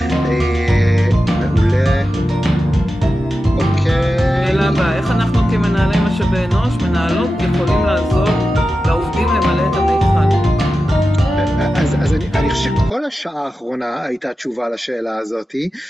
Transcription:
Already playing: A#3 C4 F4 F#4 F5
0.09 D2 D#3 A#3 C4 F#4 D#5 C6, snare, closed hi-hat
0.25 closed hi-hat
0.39 D#2 D#3 A#3 C4 F#4 F5 D6, closed hi-hat
0.54 A#3 C4 F#4, closed hi-hat
0.67 G1 G2 F3 A#3 D4 F4 A4 D5 A#5, kick, closed hi-hat
0.98 closed hi-hat
1.11 A#1 D#5 C6, kick, closed hi-hat
1.27 D2 G2 F3 A#3 D4 F5 D6, snare, closed hi-hat
1.41 closed hi-hat
1.55 G1 G2 F3 A#3 D4 A5 F6, kick, closed hi-hat
1.70 F3 A#3 D4, closed hi-hat
1.86 G2 F5 D6, kick, closed hi-hat
1.99 F3 A#3 D4, snare
2.13 C2 G2 F3 A#3 D4 F4 A4, closed hi-hat
2.29 D5 A#5, closed hi-hat
2.43 D2 G2 F3 A#3 D4, snare, closed hi-hat
2.59 closed hi-hat
2.72 A1 G2 F3 A#3 D4, kick, closed hi-hat
2.87 F3 A#3 D4, closed hi-hat
3.00 C2 C3 G3 A#3 D4 E4 G4 E5 A#5, kick, closed hi-hat
3.31 closed hi-hat
3.44 A1 E5 C6, kick, closed hi-hat
3.60 G1 C3 G3 A#3 E4 G5 D6, snare, closed hi-hat
3.74 closed hi-hat
3.89 C2 C3 G3 A#3 E4 G5 E6, kick, closed hi-hat
4.02 G3 A#3 E4, closed hi-hat
4.18 C3 G5 E6, kick, closed hi-hat
4.32 G3 A#3 E4, snare
4.46 D2 C3 G3 A#3 D4 E4 G4, closed hi-hat
4.61 F5 D6, closed hi-hat
4.75 C2 C3 G3 A#3 E4 E5 C6, snare, closed hi-hat
4.92 closed hi-hat
5.03 A#1 A#2 F3 A3 C4 D4 F4 A4 F5 D6, closed hi-hat
5.20 F3 A3 D4, closed hi-hat
5.34 A#1 A#2 F3 A3 D4 F5 C6, kick, closed hi-hat
5.50 closed hi-hat
5.64 closed hi-hat
5.77 D2 D5 A#5, kick, closed hi-hat
5.92 F2 A#2 F3 A3 D4 D5 A5, snare, closed hi-hat
6.07 closed hi-hat
6.21 A#1 A#2 F3 A3 D4 D5 A#5, kick, closed hi-hat
6.35 F3 A3 D4, closed hi-hat
6.51 A#2 F5 C6, kick, closed hi-hat
6.65 F3 A3 D4, snare, closed hi-hat
6.79 D#2 A#2 F3 A3 C4 D4 F4 A4, closed hi-hat
6.95 F5 D6, closed hi-hat
7.09 F2 A#2 F3 A3 D4 F4, snare, closed hi-hat
7.24 closed hi-hat
7.38 C2 A#2 F3 A3 D4, snare, closed hi-hat
7.52 F3 A3 D4, snare, closed hi-hat
7.67 D#2 D#3 A#3 C4 D#4 F4 F#4 A#4 D#5 C6, kick, closed hi-hat
7.96 D#3 A#3 C4 F#4, closed hi-hat
8.10 C2 A#3 C4 F#4 F5 D6, kick, closed hi-hat
8.25 A#1 D#3 A#3 C4 D#4 F#4 F#5 D#6, snare, closed hi-hat
8.40 closed hi-hat
8.54 D#2 D#3 A#3 C4 F#4 A#4 A5 F6, kick, closed hi-hat
8.69 A#3 C4 F#4, closed hi-hat
8.84 D#3 F#5 D#6, kick, closed hi-hat
8.98 A#3 C4 F#4, snare
9.12 D#2 D#3 A#3 C4 F4 F#4 A#4, closed hi-hat
9.16 C5
9.28 F5 D6, closed hi-hat
9.42 D2 D#3 A#3 C4 F#4 D#5 C6, snare, closed hi-hat
9.57 A#3 C4 F#4, closed hi-hat
9.72 D#2 D#3 A#3 C4 F#4 G4 F5 D6, closed hi-hat
9.86 A#3 C4 F#4, closed hi-hat
10.00 G1 G2 F3 A#3 D4 F4 G#4 D5 A#5, kick, closed hi-hat
10.09 A4
10.29 G2 F3 A#3 D4, closed hi-hat
10.34 F4
10.44 A#1 F3 A#3 D4 D#5 C6, kick, closed hi-hat
10.58 D2 G2 F3 A#3 D4 F4 F5 D6, snare, closed hi-hat
10.73 closed hi-hat
10.87 G1 G2 F3 A#3 D4 A5 F6, kick, closed hi-hat
10.92 D#4
11.02 F3 A#3 D4, closed hi-hat
11.18 G2 D4 F5 D6, kick, closed hi-hat
11.31 F3 A#3 D4, snare
11.45 C2 G2 F3 A#3 D4 F4 A4, closed hi-hat
11.61 D5 A#5, closed hi-hat
11.75 D2 G2 F3 A#3 D4, snare, closed hi-hat
11.79 C4
11.89 F3 A#3 D4, closed hi-hat
12.03 A1 G2 F3 A#3 D4, kick, closed hi-hat
12.18 F3 A#3 D4, closed hi-hat
12.32 C2 C3 G3 A#3 D4 E4 G4 A#4 E5 A#5, kick, closed hi-hat
12.61 C3 G3 A#3 E4, closed hi-hat
12.76 A1 G3 A#3 E4 E5 C6, kick, closed hi-hat

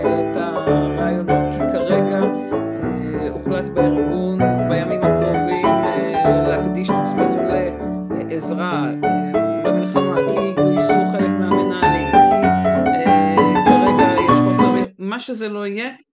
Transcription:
0.03 A1 A2 E4 G4 B4
0.35 G3 A3 C#4
0.56 C#5
0.66 D2 D3 F#4 A4 D5
0.98 F#3 A3 D4
1.28 D2 D3 C5 D5 F#5
1.59 A3 C4 D4 E5
1.79 C5
1.90 G1 G2 G4 B4 D5
2.21 G3 B3 D4 G4 B4
2.51 A1 A2 E4 A4 C#5
2.82 B1 B2
3.14 D2 D3
3.45 C#2 C#3
3.77 D2 D3 D4 F#4 B4
3.97 D4 F#4 A4
4.08 F#3 A3
4.39 B1 B2 B4 D#5 F#5
4.58 E5
4.70 D#3 A3 B3
4.90 D#5
5.02 E2 E3 G#4 B4 E5
5.22 D5
5.33 E3 G#3 D4 F#5
5.51 A5
5.63 A1 A2 E5 G5 B5
5.83 C#5 E5 A5
5.94 G3 A3 C#4
6.14 G5
6.24 D2 D3 A4 E5
6.45 F#4 A4 D5
6.57 F#3 A3 D4
6.88 G1 G2 G3 B3 D4 D5 G5 B5
7.17 A1 A2 G3 B3 C#4 B4 C#5 F#5
7.38 E5
7.49 D2 D3 F#4 A4 D5
7.80 F#3 A3 D4
8.10 A1 A2
8.42 F#3 A3 D4
8.71 D3
9.02 F#3 A3 D4 F#5
9.34 A2 E5
9.64 F#3 A3 D4 D5
9.94 C#3 C#5
10.16 B4
10.26 G3 A3 E4
10.37 C#5
10.56 D3 D5
10.76 E5
10.89 F#3 A3 D4 F#5
11.19 G2
11.50 G3 B3 D4 B5
11.82 D2 A5
12.13 G3 B3 D4 G5
12.31 E5
12.42 F#2 F#5
12.64 E5
12.75 A3 C4 D4
12.86 F#5
13.06 G2 G5
13.37 F#3 B3 D4 B5
13.55 A5
13.65 G#2 B3 G#5
13.87 B5
13.98 A2 C#4 A5
14.18 B5
14.28 B2 D4 C#6
14.58 G#2 B3 B5

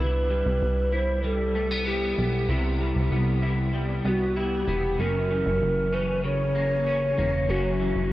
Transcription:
Already playing: B3
0.00 C2 E4 B4
0.30 G3
0.46 C2
0.62 C2
0.92 E4 C5
1.24 G3 A4
1.55 A3
1.71 B3
1.86 E4 G4
2.18 B1 B3
2.49 C2 C3 E4
2.81 G3
2.96 C2
3.11 C2 B3
3.42 E4
3.74 G3
4.05 C2 B3 F#4
4.36 E4 G4
4.67 E1 B3
4.99 F#1 F#2 C#4 A#4
5.30 E3
5.46 F#1
5.62 F#1
5.92 C#4 B4
6.24 C#3 C#5
6.55 A#3
6.87 C#4
7.18 E1 A#3
7.49 F#1 F#2 C#4 F#4
7.80 E3
7.96 F#1

